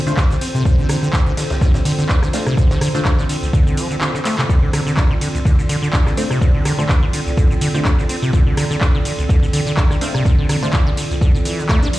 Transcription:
Already playing: C4 F4 A4 C5
0.06 D3 A3 D4 F4 C5, ride, cabasa
0.17 D4, kick, snare, clap, ride, cabasa
0.30 D3, snare, cabasa
0.41 C4, open hi-hat, ride, cabasa
0.55 C3, cabasa
0.65 D3, kick, ride, cabasa
0.79 D3
0.89 D3, cross-stick, open hi-hat, ride, cabasa
1.03 D3, cabasa
1.13 D4, kick, snare, clap, ride, cabasa
1.27 D3
1.37 D3, snare, open hi-hat, ride, cabasa
1.50 D2, snare, ride, cabasa
1.61 D3, kick, snare, ride, cabasa
1.74 D3, snare, ride, cabasa
1.85 D3, open hi-hat, ride, cabasa
1.98 D3, ride, cabasa
2.09 D4, kick, snare, clap, ride, cabasa
2.23 D3, cross-stick, snare, cabasa
2.33 A3 C4 D4 F4 C5, snare, open hi-hat, ride, cabasa
2.47 C3, cross-stick, snare, cabasa
2.57 D3, kick, ride, cabasa
2.71 D3, snare, ride, cabasa
2.81 D3, cross-stick, snare, open hi-hat, ride, cabasa
2.95 D3 A3 D4 F4 C5, ride, cabasa
3.05 D4, kick, snare, clap, ride, cabasa
3.19 D3, snare, cabasa
3.29 D3, open hi-hat, ride, cabasa
3.43 D2, cabasa
3.53 D3, kick, ride, cabasa
3.67 D3, cabasa
3.77 F3, open hi-hat, ride, cabasa
3.90 D3, ride, cabasa
4.01 D3, snare, clap, ride, cabasa
4.14 D3, snare, cabasa
4.25 A3, clap, open hi-hat, ride, cabasa
4.39 C3, clap, cabasa
4.49 D3 D5, kick, ride, cabasa
4.63 D3
4.73 D3, cross-stick, open hi-hat, ride, cabasa
4.87 D3, cabasa
4.97 D4, kick, snare, clap, ride, cabasa
5.11 D3
5.21 D3, open hi-hat, ride, cabasa
5.35 D2, ride, cabasa
5.45 D3, kick, ride, cabasa
5.59 D3, cabasa
5.69 D3, open hi-hat, ride, cabasa
5.82 D3, ride, cabasa
5.93 D4, kick, snare, clap, ride, cabasa
6.06 D3, cross-stick, snare, cabasa
6.17 A3 C4 D4 F4 C5, open hi-hat, ride, cabasa
6.31 C3, cross-stick, cabasa
6.41 D3, kick, ride, cabasa
6.55 D3
6.65 D3, cross-stick, snare, open hi-hat, ride, cabasa
6.79 D3 A3 D4 F4 C5, cabasa
6.89 D4, kick, snare, clap, ride, cabasa
7.03 D3
7.13 D3, open hi-hat, ride, cabasa
7.27 D2, cabasa
7.37 D3, kick, ride, cabasa
7.51 D3, cabasa
7.61 D3, open hi-hat, ride, cabasa
7.75 D3 A3 D4 F4 C5, ride, cabasa
7.85 D4, kick, snare, clap, ride, cabasa
7.98 D3, snare, cabasa
8.09 C4, open hi-hat, ride, cabasa
8.22 C3, cabasa
8.33 D3, kick, ride, cabasa
8.47 D3
8.57 D3, cross-stick, open hi-hat, ride, cabasa
8.71 D3, cabasa
8.81 D4, kick, snare, clap, ride, cabasa
8.95 D3
9.05 D3, open hi-hat, ride, cabasa
9.19 D2, ride, cabasa
9.29 D3, kick, ride, cabasa
9.43 D3, cabasa
9.53 D3, open hi-hat, ride, cabasa
9.67 D3, ride, cabasa
9.77 D4, kick, snare, clap, ride, cabasa
9.90 D3, cross-stick, snare, cabasa
10.01 A3 C4 D4 F4 C5, open hi-hat, ride, cabasa
10.15 C3, cross-stick, cabasa
10.25 D3, kick, ride, cabasa
10.39 D3
10.49 D3, cross-stick, snare, open hi-hat, ride, cabasa
10.62 D3 A3 D4 F4 C5, cabasa
10.72 D4, kick, snare, clap, ride, cabasa
10.87 D3
10.97 D3, open hi-hat, ride, cabasa
11.11 D2, cabasa
11.21 D3, kick, ride, cabasa
11.35 D3, cabasa
11.45 E3, open hi-hat, ride, cabasa
11.59 D3, ride, cabasa
11.69 A3, kick, snare, clap, ride, cabasa
11.82 D4, snare, cabasa
11.93 F3, open hi-hat, ride, cabasa

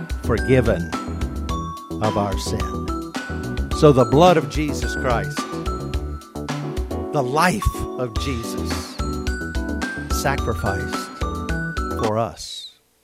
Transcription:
Already playing: F#6
0.10 kick, closed hi-hat
0.24 E2 G3 B3 D4 F#4, closed hi-hat
0.38 G3 B3 D4 F#4 G6, kick, closed hi-hat
0.52 E2
0.66 E3, kick, closed hi-hat
0.79 closed hi-hat
0.93 G3 B3 D4 E4 E6, snare, clap
1.07 E2
1.21 C#2, kick, closed hi-hat
1.35 D2, closed hi-hat
1.49 E2 C#6, kick, closed hi-hat
1.77 closed hi-hat
1.90 E2, closed hi-hat
2.04 E3 B5, snare, clap
2.18 G3 B3 D4 G4
2.32 kick, closed hi-hat
2.46 E2 G3 B3 D4 F#4, closed hi-hat
2.60 D6, kick, closed hi-hat
2.74 E2, closed hi-hat
2.88 E3 E6, kick, closed hi-hat
3.02 closed hi-hat
3.15 F#6, snare, clap
3.29 E2 G3 B3 D4 F#4
3.43 B1, closed hi-hat
3.57 C#2, kick, closed hi-hat
3.71 D2 A3 C#4 E4 F#4 D6, kick, closed hi-hat
3.99 A3 C#4 E4 F#4 E6, closed hi-hat
4.13 D2, closed hi-hat
4.27 D3, snare, clap
4.41 closed hi-hat
4.54 kick, closed hi-hat
4.68 E2 A3 C#4 E4 F#4, closed hi-hat
4.82 A3 C#4 E4 F#4 F#6, kick, closed hi-hat
4.96 D2
5.10 D3, kick, closed hi-hat
5.24 closed hi-hat
5.38 A3 C#4 E4 F#4 D6, snare, clap
5.52 E2, closed hi-hat
5.66 B1 E6, kick, closed hi-hat
5.79 C#2, closed hi-hat
5.94 D2, kick, closed hi-hat
6.21 closed hi-hat
6.35 D2, closed hi-hat
6.49 D3, snare, clap
6.63 A3 C#4 E4 F#4
6.77 kick, closed hi-hat
6.90 E2 A3 C#4 E4 F#4, closed hi-hat
7.62 C#6
7.74 A3 C#4 E4 F#4
8.16 E2 D6, kick, crash
8.43 G3 B3 D4 F#4, closed hi-hat
8.58 E2, closed hi-hat
8.71 snare, clap
8.99 D2 G3 B3 D4 F#4 E6, kick, closed hi-hat
9.13 closed hi-hat
9.27 F#6, kick, closed hi-hat
9.41 E2, closed hi-hat
9.55 G3 B3 D4 E4, kick, closed hi-hat
9.68 D2, closed hi-hat
9.82 G6, snare, clap
9.97 D2
10.10 C#2 G3 B3 D4 F#4 E6, kick, closed hi-hat
10.24 D2, closed hi-hat
10.38 E2 D6, kick, closed hi-hat
10.52 closed hi-hat
10.59 F6
10.65 E2 G3 B3 D4 F#4 F#6, closed hi-hat
10.80 closed hi-hat
10.94 E6, snare, clap
11.21 E2 G3 B3 D4 A4 D6, kick, closed hi-hat
11.35 closed hi-hat
11.49 E3 F#6, kick, closed hi-hat
11.76 G3 B3 D4 F#4 E6, kick, closed hi-hat
11.91 E2, closed hi-hat
11.99 C#6
12.04 B5, snare, clap

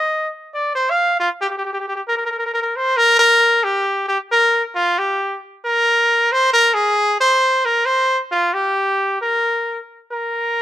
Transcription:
Already playing: D#5
0.54 D5
0.75 C5
0.90 F5
1.20 F4
1.42 G4
1.50 G4
1.57 G4
1.65 G4
1.73 G4
1.80 G4
1.88 G4
1.96 G4
2.08 A#4
2.17 A#4
2.25 A#4
2.31 A#4
2.39 A#4
2.46 A#4
2.54 A#4
2.63 A#4
2.76 C5
2.97 A#4
3.19 A#4
3.64 G4
4.08 G4
4.32 A#4
4.75 F4
4.99 G4
5.65 A#4
6.32 C5
6.53 A#4
6.74 G#4
7.20 C5
7.65 A#4
7.86 C5
8.31 F4
8.54 G4
9.22 A#4
10.12 A#4

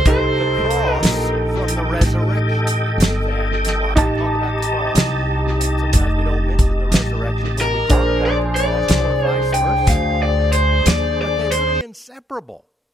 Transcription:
0.05 C2 D#4 G4 A4 C5 D#5 G5, kick, closed hi-hat
0.09 A4
0.70 closed hi-hat
0.94 A#4
1.03 A#1, snare, closed hi-hat
1.68 closed hi-hat
2.01 A1, kick, snare, closed hi-hat
2.67 closed hi-hat
2.98 G1, closed hi-hat
3.02 snare
3.65 snare, closed hi-hat
3.95 A1 D#4 G4 D#5 A5, kick, closed hi-hat
4.62 closed hi-hat
4.95 C2, snare, closed hi-hat
5.61 closed hi-hat
5.93 F1, kick, closed hi-hat
6.59 kick, closed hi-hat
6.92 A1, snare, closed hi-hat
7.57 A#4, closed hi-hat
7.88 A#1 D4 G#4 C5, kick, closed hi-hat
7.93 C5
8.26 D5
8.56 D5, closed hi-hat
8.88 C2, snare, closed hi-hat
9.28 C5
9.54 G5, closed hi-hat
9.87 D2 F5, kick, snare, closed hi-hat
10.23 D5
10.52 C5, closed hi-hat
10.86 D#2 D5, snare, closed hi-hat
11.21 D5
11.52 C5, closed hi-hat

